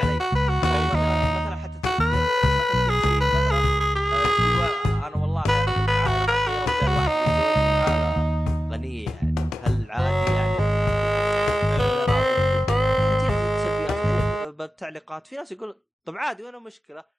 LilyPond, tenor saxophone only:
\new Staff \with { instrumentName = "Tenor saxophone" } { \time 4/4 \key des \major \tempo 4 = 100 ces''16 ges'16 ces''16 ges'16 ges'8 ees'4 r8 ges'16 ces''8.~ | ces''8. aes'8 ces''8 aes'8 aes'16 aes'4.~ | aes'8 r8 \tuplet 3/2 { ces''8 ges'8 ces''8 ges'8 ces''8 ges'8 ces''8 ges'8 ees'8~ } | ees'2~ ees'8. r4 r16 |
r8 ges4 aes2 ces'8 | c'4 c'4 aes4 aes4 | }